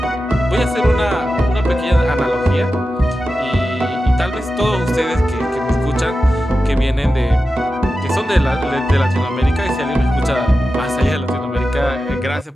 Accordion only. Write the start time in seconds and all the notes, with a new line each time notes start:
0.03 F#5
0.29 E5
0.53 F#5
0.80 B4
1.10 E5
1.18 F#5
1.25 E5
1.37 D#5
1.50 E5 F#5
1.66 C5
1.93 B4
3.01 D#5
3.20 F#5
3.27 E5
3.81 F#5
4.20 D#5
4.32 E5
4.47 D#5
4.72 B4
4.85 B4
5.00 A4
5.39 G4
5.93 A4
7.30 F#5
7.45 E5
7.56 F#5
7.72 G5
7.83 A5
7.96 B5
8.10 A5
8.49 G5
8.62 F#5
8.76 A5
8.88 B5
9.02 A5
9.15 B5
9.29 C6
9.42 G5
9.57 A5
9.82 G5
10.10 F#5
10.23 E5
10.35 D#5
11.55 B4
11.80 C5
11.94 D#5
12.06 B4
12.34 C5